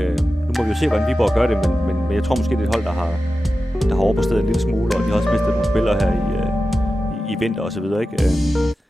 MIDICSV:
0, 0, Header, 1, 4, 480
1, 0, Start_track
1, 0, Key_signature, -2, "minor"
1, 0, Tempo, 727273
1, 1080, Time_signature, 6, 3, 24, 8
1, 5769, End_track
2, 0, Start_track
2, 0, Title_t, "Tine electric piano"
2, 0, Program_c, 0, 4
2, 0, Control_c, 0, 64, 127
2, 0, Note_on_c, 0, 51, 44
2, 0, Note_on_c, 0, 58, 36
2, 0, Note_on_c, 0, 62, 44
2, 373, Note_on_c, 0, 79, 91
2, 601, Note_on_c, 0, 75, 83
2, 614, Note_off_c, 0, 79, 0
2, 845, Note_on_c, 0, 74, 72
2, 848, Note_off_c, 0, 75, 0
2, 1066, Note_off_c, 0, 74, 0
2, 1085, Note_on_c, 0, 72, 62
2, 1088, Note_off_c, 0, 58, 0
2, 1088, Control_c, 0, 64, 0
2, 1088, Note_on_c, 0, 53, 44
2, 1090, Note_off_c, 0, 62, 0
2, 1092, Note_on_c, 0, 57, 42
2, 1093, Note_off_c, 0, 51, 0
2, 1096, Note_on_c, 0, 60, 47
2, 1198, Control_c, 0, 64, 127
2, 1778, Note_off_c, 0, 53, 0
2, 1780, Note_off_c, 0, 57, 0
2, 1782, Note_off_c, 0, 60, 0
2, 2016, Note_off_c, 0, 72, 0
2, 2474, Note_on_c, 0, 66, 55
2, 2514, Note_on_c, 0, 67, 75
2, 2519, Note_on_c, 0, 53, 47
2, 2520, Note_off_c, 0, 66, 0
2, 2524, Note_on_c, 0, 69, 42
2, 2527, Note_on_c, 0, 58, 49
2, 2530, Control_c, 0, 64, 0
2, 2658, Control_c, 0, 64, 127
2, 2755, Note_on_c, 0, 70, 80
2, 2764, Note_off_c, 0, 67, 0
2, 3235, Note_off_c, 0, 53, 0
2, 3237, Note_on_c, 0, 72, 89
2, 3242, Note_off_c, 0, 58, 0
2, 3243, Note_on_c, 0, 53, 46
2, 3245, Note_on_c, 0, 57, 43
2, 3250, Note_on_c, 0, 58, 52
2, 3252, Note_off_c, 0, 70, 0
2, 3419, Note_off_c, 0, 72, 0
2, 3430, Note_on_c, 0, 73, 66
2, 3458, Note_off_c, 0, 53, 0
2, 3459, Note_off_c, 0, 57, 0
2, 3462, Note_off_c, 0, 58, 0
2, 3476, Note_on_c, 0, 74, 88
2, 3478, Note_off_c, 0, 73, 0
2, 3936, Note_off_c, 0, 69, 0
2, 3966, Note_on_c, 0, 79, 76
2, 3969, Note_on_c, 0, 51, 43
2, 3970, Control_c, 0, 64, 0
2, 3973, Note_off_c, 0, 74, 0
2, 3974, Note_on_c, 0, 55, 46
2, 3976, Note_on_c, 0, 57, 53
2, 4098, Control_c, 0, 64, 127
2, 4897, Note_off_c, 0, 79, 0
2, 5379, Note_off_c, 0, 51, 0
2, 5381, Note_off_c, 0, 55, 0
2, 5382, Note_off_c, 0, 57, 0
2, 5408, Control_c, 0, 64, 0
2, 5410, Note_on_c, 0, 51, 53
2, 5414, Note_on_c, 0, 58, 45
2, 5417, Note_on_c, 0, 62, 55
2, 5510, Control_c, 0, 64, 127
2, 5645, Note_on_c, 0, 70, 91
2, 5769, Note_off_c, 0, 51, 0
2, 5769, Note_off_c, 0, 58, 0
2, 5769, Note_off_c, 0, 62, 0
2, 5769, Note_off_c, 0, 70, 0
2, 5769, End_track
3, 0, Start_track
3, 0, Title_t, "Analog synth bass"
3, 0, Program_c, 1, 38
3, 0, Note_on_c, 1, 36, 98
3, 95, Note_off_c, 1, 36, 0
3, 124, Note_on_c, 1, 39, 79
3, 816, Note_off_c, 1, 39, 0
3, 842, Note_on_c, 1, 36, 73
3, 1057, Note_off_c, 1, 36, 0
3, 1082, Note_on_c, 1, 38, 104
3, 1535, Note_off_c, 1, 38, 0
3, 1564, Note_on_c, 1, 38, 83
3, 2280, Note_on_c, 1, 29, 87
3, 2290, Note_off_c, 1, 38, 0
3, 2496, Note_off_c, 1, 29, 0
3, 2520, Note_on_c, 1, 31, 91
3, 2974, Note_off_c, 1, 31, 0
3, 3003, Note_on_c, 1, 34, 84
3, 3696, Note_off_c, 1, 34, 0
3, 3722, Note_on_c, 1, 31, 87
3, 3937, Note_off_c, 1, 31, 0
3, 3964, Note_on_c, 1, 29, 105
3, 4416, Note_off_c, 1, 29, 0
3, 4445, Note_on_c, 1, 29, 75
3, 4683, Note_off_c, 1, 29, 0
3, 5405, Note_on_c, 1, 36, 98
3, 5769, Note_off_c, 1, 36, 0
3, 5769, End_track
4, 0, Start_track
4, 0, Title_t, "Drums"
4, 118, Note_on_c, 9, 42, 59
4, 120, Note_on_c, 9, 36, 75
4, 184, Note_off_c, 9, 42, 0
4, 186, Note_off_c, 9, 36, 0
4, 360, Note_on_c, 9, 42, 60
4, 367, Note_on_c, 9, 26, 95
4, 426, Note_off_c, 9, 42, 0
4, 433, Note_off_c, 9, 26, 0
4, 838, Note_on_c, 9, 36, 66
4, 842, Note_on_c, 9, 42, 67
4, 904, Note_off_c, 9, 36, 0
4, 908, Note_off_c, 9, 42, 0
4, 1079, Note_on_c, 9, 36, 98
4, 1079, Note_on_c, 9, 42, 71
4, 1145, Note_off_c, 9, 36, 0
4, 1145, Note_off_c, 9, 42, 0
4, 1557, Note_on_c, 9, 42, 61
4, 1623, Note_off_c, 9, 42, 0
4, 1798, Note_on_c, 9, 42, 60
4, 1804, Note_on_c, 9, 26, 97
4, 1864, Note_off_c, 9, 42, 0
4, 1870, Note_off_c, 9, 26, 0
4, 2277, Note_on_c, 9, 36, 72
4, 2279, Note_on_c, 9, 42, 68
4, 2343, Note_off_c, 9, 36, 0
4, 2345, Note_off_c, 9, 42, 0
4, 2518, Note_on_c, 9, 36, 100
4, 2518, Note_on_c, 9, 42, 68
4, 2584, Note_off_c, 9, 36, 0
4, 2584, Note_off_c, 9, 42, 0
4, 2998, Note_on_c, 9, 42, 62
4, 3000, Note_on_c, 9, 36, 75
4, 3064, Note_off_c, 9, 42, 0
4, 3066, Note_off_c, 9, 36, 0
4, 3241, Note_on_c, 9, 42, 58
4, 3247, Note_on_c, 9, 26, 95
4, 3307, Note_off_c, 9, 42, 0
4, 3313, Note_off_c, 9, 26, 0
4, 3720, Note_on_c, 9, 36, 76
4, 3725, Note_on_c, 9, 42, 69
4, 3786, Note_off_c, 9, 36, 0
4, 3791, Note_off_c, 9, 42, 0
4, 3960, Note_on_c, 9, 36, 104
4, 3960, Note_on_c, 9, 42, 65
4, 4026, Note_off_c, 9, 36, 0
4, 4026, Note_off_c, 9, 42, 0
4, 4440, Note_on_c, 9, 42, 61
4, 4442, Note_on_c, 9, 36, 86
4, 4506, Note_off_c, 9, 42, 0
4, 4508, Note_off_c, 9, 36, 0
4, 5402, Note_on_c, 9, 42, 78
4, 5402, Note_on_c, 9, 49, 92
4, 5403, Note_on_c, 9, 36, 112
4, 5468, Note_off_c, 9, 42, 0
4, 5468, Note_off_c, 9, 49, 0
4, 5469, Note_off_c, 9, 36, 0
4, 5769, End_track
0, 0, End_of_file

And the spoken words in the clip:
Øh, nu må vi jo se, hvordan Viborg gør det, men, men, men jeg tror måske, det er et hold, der har, der har overpræsteret en lille smule, og de har også mistet nogle spillere her i, øh, i, i vinter og så videre. Ikke? Øh,